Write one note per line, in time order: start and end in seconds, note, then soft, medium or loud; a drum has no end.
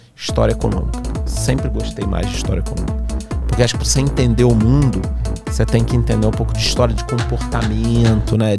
0.29 0.33 A3 loud
0.29 kick loud
0.29 closed hi-hat medium
0.50 0.54 A3 medium
0.50 closed hi-hat medium
0.61 0.79 A1 loud
0.61 closed hi-hat medium
0.72 0.78 F4 medium
0.72 kick loud
0.72 closed hi-hat medium
0.94 1.00 B3 loud
0.94 closed hi-hat medium
1.04 1.13 A1 medium
1.04 closed hi-hat medium
1.15 1.19 A3 medium
1.15 kick loud
1.15 closed hi-hat medium
1.26 1.35 E1 loud
1.37 1.46 A2 medium
1.37 1.41 A3 medium
1.37 closed hi-hat medium
1.48 1.56 A1 loud
1.48 closed hi-hat medium
1.58 1.62 A3 loud
1.58 kick loud
1.58 closed hi-hat medium
1.80 1.89 A1 medium
1.80 1.84 A3 medium
1.80 closed hi-hat medium
1.91 closed hi-hat medium
2.01 2.07 F4 medium
2.01 kick loud
2.01 closed hi-hat medium
2.23 2.29 B3 loud
2.23 closed hi-hat medium
2.34 2.51 A1 loud
2.34 closed hi-hat medium
2.45 2.49 A3 medium
2.45 kick loud
2.45 closed hi-hat medium
2.66 2.70 A3 medium
2.66 closed hi-hat loud
2.77 2.86 A1 medium
2.77 closed hi-hat medium
2.88 2.92 A3 loud
2.88 kick loud
2.88 closed hi-hat medium
3.09 3.18 C2 medium
3.09 3.13 A3 medium
3.09 closed hi-hat medium
3.20 closed hi-hat medium
3.31 3.40 A1 medium
3.31 3.37 F4 medium
3.31 kick loud
3.31 closed hi-hat medium
3.42 3.50 A1 medium
3.53 3.61 A1 medium
3.53 3.59 B3 loud
3.53 closed hi-hat medium
3.64 closed hi-hat medium
3.74 3.78 A3 medium
3.74 kick loud
3.74 closed hi-hat medium
3.96 4.00 A3 medium
3.96 closed hi-hat loud
4.07 4.24 A1 loud
4.07 closed hi-hat medium
4.17 4.21 A3 loud
4.17 kick loud
4.17 closed hi-hat medium
4.39 4.43 A3 medium
4.39 closed hi-hat loud
4.50 4.58 A1 loud
4.50 closed hi-hat medium
4.60 4.66 F4 medium
4.60 kick loud
4.60 closed hi-hat medium
4.71 4.80 E1 loud
4.82 4.91 A2 loud
4.82 4.88 B3 loud
4.82 closed hi-hat medium
4.93 5.02 A1 loud
4.93 closed hi-hat medium
5.04 5.08 A3 medium
5.04 kick loud
5.04 closed hi-hat medium
5.25 5.34 A1 medium
5.25 5.29 A3 medium
5.25 closed hi-hat medium
5.36 closed hi-hat medium
5.47 5.51 A3 loud
5.47 kick loud
5.47 closed hi-hat medium
5.68 5.72 A3 medium
5.68 closed hi-hat medium
5.79 5.97 A1 loud
5.79 closed hi-hat medium
5.90 5.96 F4 medium
5.90 kick loud
5.90 closed hi-hat medium
6.12 6.18 B3 loud
6.12 closed hi-hat medium
6.22 6.31 A1 medium
6.22 closed hi-hat medium
6.33 6.37 A3 medium
6.33 kick loud
6.33 closed hi-hat medium
6.44 6.61 A2 medium
6.55 6.59 A3 medium
6.55 closed hi-hat medium
6.66 6.74 G1 loud
6.66 closed hi-hat medium
6.76 6.80 A3 medium
6.76 kick loud
6.76 closed hi-hat medium
6.87 6.96 E1 medium
6.98 7.00 F4 medium
6.98 closed hi-hat medium
7.09 7.13 A4 medium
7.09 closed hi-hat medium
7.19 7.25 F4 medium
7.19 kick loud
7.19 clap loud
7.19 closed hi-hat medium
7.41 7.47 B3 loud
7.41 open hi-hat loud
7.52 7.69 A1 loud
7.52 closed hi-hat medium
7.63 7.67 A3 medium
7.63 kick loud
7.63 clap loud
7.63 closed hi-hat medium
7.84 7.88 A3 medium
7.84 open hi-hat loud
7.95 8.04 A1 medium
7.95 closed hi-hat medium
8.06 8.10 A3 medium
8.06 kick loud
8.06 clap loud
8.06 closed hi-hat medium
8.17 8.25 E1 loud
8.27 8.33 A2 loud
8.27 8.33 E4 medium
8.27 open hi-hat loud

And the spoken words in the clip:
História econômica. cara. Sempre gostei mais de história econômica. Porque acho que para você entender o mundo, você tem que entender um pouco de história de comportamento, né?